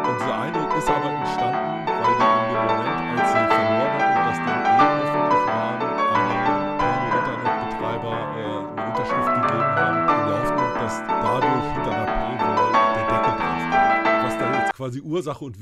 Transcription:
0.04 B4 B5
0.21 A2
0.54 F#3 A3 F#4 A4 A5
0.71 B4 B5
0.87 D3 A4 F#5 A5
1.21 F#3 A3 F#4
1.38 F#4 F#5
1.53 A2
1.87 F#3 A3 F#4 A4 A5
2.04 B4 B5
2.20 A2 C#5 A5 C#6
2.54 G3 A3 E4
2.69 A4 A5
2.86 E2
3.17 G3 A3 E4 G4 G5
3.35 E4 E5
3.50 A2 A4 E5 A5
3.84 G3 A3 E4
4.00 G4 G5
4.16 E2
4.47 G3 A3 E4 F#4 F#5
4.65 G4 G5
4.79 D3 D5 A5 D6
5.14 F#3 A3 D4
5.31 B4 B5
5.48 A2
5.80 F#3 A3 D4 A4 A5
5.98 C#5 C#6
6.15 G2 B4 B5
6.30 G4 G5
6.46 D3 G3 D4 A4 A5
6.79 D2 B4 G5 B5
7.11 G#1 G#2 B4 B5
7.45 A2 A4 F#5 A5
7.79 D3 F#3 D4
8.12 D2
8.44 D3 F#3 D4
8.77 A2
8.95 B4 B5
9.09 B1 B2 C#5 C#6
9.27 E5 E6
9.43 C#2 C#3 D5 D6
9.60 E5 E6
9.76 E2 E3 F#5 F#6
9.93 E5 E6
10.08 D3 D5 A5 D6
10.43 F#3 A3 D4
10.58 B4 B5
10.75 A2
11.08 F#3 A3 D4 A4 A5
11.26 B4 B5
11.41 D3 A4 F#5 A5
11.75 F#3 A3 D4
11.91 F#4 F#5
12.07 A2
12.39 F#3 A3 D4 A4 A5
12.57 B4 B5
12.74 A2 C#5 A5 C#6
13.07 G3 A3 E4
13.24 A4 A5
13.40 E2
13.72 G3 A3 E4 G4 G5
13.90 E4 E5
14.05 A2 A4 E5 A5
14.39 G3 A3 E4
14.53 G4 G5

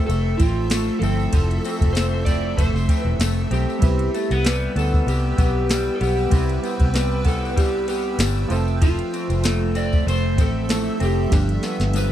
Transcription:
Already playing: F3 A3 C4 A4 E5 E6
0.07 F1 A3 A4, ride, tambourine
0.37 A1 C4 F4, kick, ride, tambourine
0.70 A3, snare, ride, tambourine
0.99 G1 F3 A3 C4 E4 A4, ride
1.03 A4, tambourine
1.20 tambourine
1.33 F1 F3, kick, ride, tambourine
1.51 ride
1.64 C4, ride, tambourine
1.81 F1, kick, ride
1.93 A3 C5, ride, tambourine
1.97 snare
2.25 C4 D5, kick, ride, tambourine
2.57 F1 A3 C5, kick, ride, tambourine
2.73 F1, snare, tambourine
2.89 C4, kick, ride, tambourine
2.99 B4
3.05 E1
3.19 F1 A3, snare, ride, tambourine
3.51 B1 C4 G4, ride, tambourine
3.70 tambourine
3.79 C2 G3 B3 C4 E4 B4 G5, kick, ride
3.84 B4, tambourine
3.99 ride
4.14 A3, ride, tambourine
4.30 C2 B3, ride, tambourine
4.44 G3 B4, snare, ride, tambourine
4.75 D2 B3 A4, ride, tambourine
4.94 kick, tambourine
5.07 C2 G3 G4, ride, tambourine
5.38 B1 B3 G4, kick, ride, tambourine
5.69 G3, snare, ride, tambourine
5.95 A4
6.01 B1 B3 G4, ride, tambourine
6.19 tambourine
6.30 C2 C3 G3 B3 C4, kick, ride, tambourine
6.34 E4 B4
6.49 ride
6.63 B3, ride, tambourine
6.80 C2, kick, ride
6.94 G3 B4, snare, ride, tambourine
7.25 B3 A4, kick, ride, tambourine
7.45 tambourine
7.56 G3 G4, kick, ride, tambourine
7.88 B3 G4, ride, tambourine
8.18 G1 G3, snare, ride, tambourine
8.48 F1 F3 A3 C4 A4 E5, ride, tambourine
8.53 A4
8.68 tambourine
8.81 F3 F4, kick, ride, tambourine
8.99 ride
9.13 C4, ride, tambourine
9.30 F1, ride, tambourine
9.44 A3, snare, ride, tambourine
9.75 C4 D5, ride, tambourine
9.92 kick, tambourine
10.07 F1 A3 C5, ride, tambourine
10.38 A1 C4 A4, kick, ride, tambourine
10.68 F3 A3 C4 E4 A4, snare, ride, tambourine
11.00 F1 C4, ride, tambourine
11.04 G4
11.29 G1 G2 F3 G3 B3 D4 G4 B5 D6, kick, snare, ride
11.34 G4, tambourine
11.49 ride
11.63 B3, snare, ride, tambourine
11.80 G1, snare, ride
11.93 F3 B4, high tom, ride, tambourine

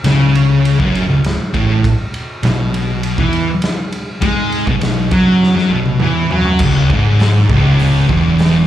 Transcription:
0.04 C#2 C#3, snare, ride
0.35 ride
0.65 ride
0.78 F#1 F#2, kick
0.95 ride
1.08 C#1 C#2
1.24 snare, ride
1.53 A1 A2, kick, ride
1.84 kick, ride
2.14 ride
2.43 B1 B2, snare, ride
2.74 ride
3.03 ride
3.18 E2 E3, kick
3.33 ride
3.62 snare, ride
3.92 ride
4.21 G#2 G#3, kick, ride
4.52 ride
4.67 B1 B2, kick
4.81 snare, ride
5.11 F#2 F#3, kick, ride
5.43 snare
5.56 F#2 F#3, snare
5.69 B1 B2
5.86 high tom
6.00 E2 E3, mid tom
6.29 F#2 F#3, floor tom
6.45 floor tom
6.59 C#1, kick, crash
6.63 C#2
6.90 G#1 G#2, kick
7.19 snare, open hi-hat
7.49 C#1 C#2, kick
7.79 open hi-hat
8.09 E1 E2, kick
8.39 snare, open hi-hat

